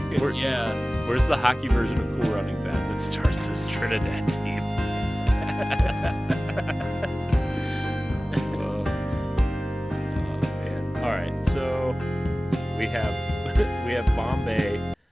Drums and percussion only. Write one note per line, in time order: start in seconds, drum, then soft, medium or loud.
0.18 snare loud
0.94 floor tom medium
1.19 kick medium
1.71 kick medium
1.97 floor tom medium
2.24 snare medium
2.74 floor tom medium
3.25 kick loud
3.25 floor tom loud
4.01 floor tom medium
4.28 snare loud
4.78 floor tom medium
5.03 floor tom medium
5.28 kick medium
5.79 kick loud
6.04 floor tom medium
6.30 snare loud
7.33 kick loud
7.33 floor tom loud
8.10 floor tom medium
8.37 snare loud
8.87 floor tom medium
9.13 floor tom medium
9.39 kick medium
10.16 floor tom medium
10.43 snare loud
11.47 kick loud
11.47 floor tom loud
12.26 floor tom medium
12.53 snare loud
13.03 floor tom medium
13.29 floor tom medium
13.55 kick medium
14.07 kick medium
14.32 floor tom medium
14.59 snare loud